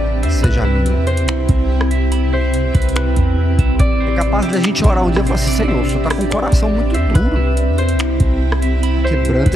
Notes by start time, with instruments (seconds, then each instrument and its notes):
Already playing: 808-style bass A1, ambient pad C3 C4 D4 G4, clean electric guitar C4 D4 G4 C5, synth texture C4 G4 B4 D5, harp D5 E5
0.23 808-style bass E2, clean electric guitar C5, harp E5, closed hi-hat
0.33 808-style bass A1
0.43 808-style bass C2, ambient pad E4, harp B4, synth texture E5 B5, clean electric guitar B5, kick, closed hi-hat
0.65 clean electric guitar E5
0.86 closed hi-hat
0.96 808-style bass E2
1.07 harp C5, clean electric guitar C5, closed hi-hat
1.17 closed hi-hat
1.23 808-style bass C2
1.28 clean electric guitar E4, finger snap, closed hi-hat
1.49 808-style bass C2, clean electric guitar C4, kick, closed hi-hat
1.81 cross-stick
1.91 clean electric guitar E5, closed hi-hat
2.12 clean electric guitar B5, closed hi-hat
2.33 harp C5, clean electric guitar E5
2.54 closed hi-hat
2.75 808-style bass C2, clean electric guitar B4, kick, closed hi-hat
2.82 closed hi-hat
2.89 closed hi-hat
2.96 clean electric guitar E4, harp B4, finger snap, closed hi-hat
3.16 808-style bass E2, clean electric guitar C4, kick, closed hi-hat
3.58 808-style bass C2, clean electric guitar E5, kick, closed hi-hat
3.79 808-style bass A1, ambient pad D4, synth texture G4 D5, clean electric guitar D5, harp D5, kick, closed hi-hat
4.00 clean electric guitar C5
4.21 closed hi-hat
4.42 clean electric guitar G4, harp E5, closed hi-hat
4.53 closed hi-hat
4.63 clean electric guitar D4, finger snap, closed hi-hat
4.84 808-style bass A1, clean electric guitar C4, kick, closed hi-hat
5.16 cross-stick
5.26 clean electric guitar C5, closed hi-hat
5.47 clean electric guitar D5, closed hi-hat
5.68 clean electric guitar C5, harp E5
5.89 closed hi-hat
6.10 clean electric guitar G4, cross-stick, closed hi-hat, open hi-hat
6.21 closed hi-hat
6.31 clean electric guitar D4, harp D5, finger snap, closed hi-hat
6.52 808-style bass A1, clean electric guitar C4, kick, closed hi-hat
6.94 808-style bass E2, clean electric guitar C5, harp E5, closed hi-hat
7.05 808-style bass A1
7.14 808-style bass C2, ambient pad C3 C4 E4 G4, synth texture C4 E5, harp B4, clean electric guitar B5, kick, closed hi-hat
7.36 clean electric guitar E5
7.57 closed hi-hat
7.68 808-style bass E2
7.78 clean electric guitar C5, harp C5, closed hi-hat
7.89 closed hi-hat
7.94 808-style bass C2
7.99 clean electric guitar E4, finger snap, closed hi-hat
8.20 808-style bass C2, clean electric guitar C4, kick, closed hi-hat
8.52 cross-stick
8.62 clean electric guitar E5, closed hi-hat
8.83 clean electric guitar B5, closed hi-hat
9.04 harp C5, clean electric guitar E5
9.25 closed hi-hat
9.46 808-style bass C2, clean electric guitar B4, kick, closed hi-hat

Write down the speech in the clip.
seja a minha. É capaz da gente orar um dia e falar assim: Senhor, o senhor está com um coração muito duro, e quebrando